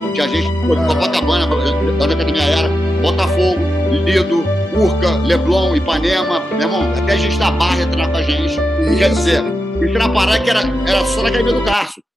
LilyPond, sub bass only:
\new Staff \with { instrumentName = "Sub bass" } { \clef bass \time 4/4 \key d \dorian \tempo 4 = 102 r8 e,4 r8 d,2 | e,2 e,4 r8 g,8 | d,2 a,,8 r4 d,8~ | d,2~ d,8 d,4. |
r8 c,4 r8 g,,2 | }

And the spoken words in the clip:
Tinha gente de Aham. Copacabana, de onde a academia era, Botafogo, Lido, Urca, Leblon, Ipanema, meu irmão, até a gente da Barra treinar com a gente. E quer isso. dizer, isso na parada que era, era só na academia do Carso.